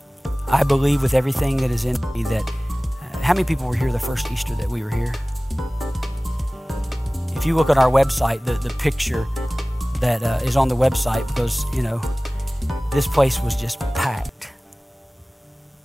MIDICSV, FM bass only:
0, 0, Header, 1, 2, 480
1, 0, Start_track
1, 0, Tempo, 444444
1, 272, Time_signature, 4, 2, 24, 8
1, 15435, End_track
2, 0, Start_track
2, 0, Title_t, "FM bass"
2, 0, Program_c, 0, 39
2, 271, Note_on_c, 0, 31, 95
2, 639, Note_off_c, 0, 31, 0
2, 667, Note_on_c, 0, 31, 83
2, 977, Note_off_c, 0, 31, 0
2, 993, Note_on_c, 0, 31, 86
2, 1130, Note_off_c, 0, 31, 0
2, 1472, Note_on_c, 0, 31, 94
2, 1952, Note_on_c, 0, 29, 80
2, 1968, Note_off_c, 0, 31, 0
2, 2089, Note_off_c, 0, 29, 0
2, 2106, Note_on_c, 0, 38, 91
2, 2182, Note_off_c, 0, 38, 0
2, 2191, Note_on_c, 0, 33, 96
2, 2559, Note_off_c, 0, 33, 0
2, 2585, Note_on_c, 0, 33, 81
2, 2896, Note_off_c, 0, 33, 0
2, 2911, Note_on_c, 0, 34, 82
2, 3049, Note_off_c, 0, 34, 0
2, 3391, Note_on_c, 0, 34, 98
2, 3871, Note_on_c, 0, 32, 78
2, 3887, Note_off_c, 0, 34, 0
2, 4009, Note_off_c, 0, 32, 0
2, 4026, Note_on_c, 0, 41, 88
2, 4102, Note_off_c, 0, 41, 0
2, 4111, Note_on_c, 0, 31, 97
2, 4479, Note_off_c, 0, 31, 0
2, 4505, Note_on_c, 0, 31, 85
2, 4816, Note_off_c, 0, 31, 0
2, 4832, Note_on_c, 0, 31, 85
2, 4970, Note_off_c, 0, 31, 0
2, 5311, Note_on_c, 0, 31, 96
2, 5792, Note_on_c, 0, 29, 84
2, 5809, Note_off_c, 0, 31, 0
2, 5930, Note_off_c, 0, 29, 0
2, 5947, Note_on_c, 0, 38, 91
2, 6023, Note_off_c, 0, 38, 0
2, 6031, Note_on_c, 0, 33, 98
2, 6399, Note_off_c, 0, 33, 0
2, 6426, Note_on_c, 0, 33, 83
2, 6737, Note_off_c, 0, 33, 0
2, 6752, Note_on_c, 0, 34, 82
2, 6889, Note_off_c, 0, 34, 0
2, 7232, Note_on_c, 0, 34, 95
2, 7697, Note_off_c, 0, 34, 0
2, 7712, Note_on_c, 0, 41, 91
2, 7933, Note_off_c, 0, 41, 0
2, 7951, Note_on_c, 0, 31, 96
2, 8319, Note_off_c, 0, 31, 0
2, 8347, Note_on_c, 0, 31, 85
2, 8657, Note_off_c, 0, 31, 0
2, 8671, Note_on_c, 0, 31, 83
2, 8809, Note_off_c, 0, 31, 0
2, 9152, Note_on_c, 0, 31, 98
2, 9633, Note_on_c, 0, 29, 82
2, 9649, Note_off_c, 0, 31, 0
2, 9770, Note_off_c, 0, 29, 0
2, 9788, Note_on_c, 0, 38, 89
2, 9863, Note_off_c, 0, 38, 0
2, 9871, Note_on_c, 0, 33, 99
2, 10239, Note_off_c, 0, 33, 0
2, 10266, Note_on_c, 0, 33, 83
2, 10577, Note_off_c, 0, 33, 0
2, 10593, Note_on_c, 0, 34, 82
2, 10730, Note_off_c, 0, 34, 0
2, 11071, Note_on_c, 0, 34, 100
2, 11551, Note_on_c, 0, 32, 84
2, 11567, Note_off_c, 0, 34, 0
2, 11689, Note_off_c, 0, 32, 0
2, 11707, Note_on_c, 0, 41, 93
2, 11783, Note_off_c, 0, 41, 0
2, 11791, Note_on_c, 0, 31, 100
2, 12159, Note_off_c, 0, 31, 0
2, 12188, Note_on_c, 0, 31, 81
2, 12498, Note_off_c, 0, 31, 0
2, 12512, Note_on_c, 0, 31, 88
2, 12650, Note_off_c, 0, 31, 0
2, 12992, Note_on_c, 0, 31, 95
2, 13473, Note_on_c, 0, 29, 81
2, 13489, Note_off_c, 0, 31, 0
2, 13610, Note_off_c, 0, 29, 0
2, 13627, Note_on_c, 0, 38, 92
2, 13703, Note_off_c, 0, 38, 0
2, 13711, Note_on_c, 0, 33, 97
2, 14079, Note_off_c, 0, 33, 0
2, 14106, Note_on_c, 0, 33, 84
2, 14417, Note_off_c, 0, 33, 0
2, 14433, Note_on_c, 0, 34, 89
2, 14570, Note_off_c, 0, 34, 0
2, 14912, Note_on_c, 0, 32, 77
2, 15068, Note_on_c, 0, 41, 88
2, 15085, Note_off_c, 0, 32, 0
2, 15144, Note_off_c, 0, 41, 0
2, 15392, Note_on_c, 0, 29, 84
2, 15435, Note_off_c, 0, 29, 0
2, 15435, End_track
0, 0, End_of_file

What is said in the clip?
I believe with everything that is in me that, uh, how many people were here the first Easter that we were here? If you look at our website, the, the picture that uh, is on the website, because, you know, this place was just packed.